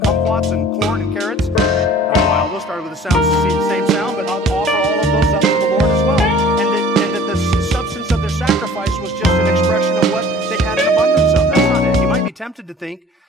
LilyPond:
<<
  \new Staff \with { instrumentName = "String section" } { \time 4/4 \key f \mixolydian \tempo 4 = 78 r1 | \key ees \major <g' g''>4. <bes' bes''>2 <d'' d'''>8~ | <d'' d'''>2. <c'' c'''>4 | <ees'' ees'''>2. <cis'' cis'''>4 | }
  \new Staff \with { instrumentName = "Clean electric guitar" } { \time 4/4 \key f \mixolydian r1 | \key ees \major bes'2 d''4 c''4 | bes'2 r2 | c''2 ees''4 cis''4 | }
  \new Staff \with { instrumentName = "Tine electric piano" } { \time 4/4 \key f \mixolydian <a ees' f' c''>2 <a ees' f' c''>8 r16 <a ees' f' c''>8 r8. | \key ees \major <g bes d' ees' bes'>2.~ <g bes d' ees' bes'>8 <aes c' ees' f' bes'>8~ | <aes c' ees' f' bes'>2.~ <aes c' ees' f' bes'>8 r8 | <ges c' ees' f' a'>2. <fis b cis' dis' aes' a'>4 | }
  \new Staff \with { instrumentName = "Fingered electric bass" } { \clef bass \time 4/4 \key f \mixolydian f,,4 g,,8 r16 f,,16 f,,8 r16 f,,8 r8. | \key ees \major ees,8. r4. r16 d,8 r8 ees,8~ | ees,8. r8. f,8 r8 ees,8. r8. | f,8. r4. r16 ees,8 b,,4 | }
  \new DrumStaff \with { instrumentName = "Drums" } \drummode { \time 4/4 <hh bd>16 ss16 hh8 <hh ss>8 hh16 bd16 <cymc bd sn>8. <cymc bd sn>16 r4 | <hh bd>16 <hh sn>16 hh16 hh16 <hh sn>16 hh16 hh16 <hh bd>16 hh16 hh16 hh16 <hh bd>16 <hh sn>16 hh16 <hho bd>16 hh16 | <hh bd>16 hh16 hh16 hh16 <hh sn>16 hh16 hho16 <hh bd>16 <hh bd>16 hh16 <hh bd>16 hh16 <hh sn>16 hh16 <hh bd>16 hh16 | <hh bd>16 hh16 hh16 hh16 <hh sn>16 hh16 hho16 <hh bd>16 hh16 hh16 hh16 <hh bd>16 <hh sn>16 hh16 <hh bd>16 hh16 | }
>>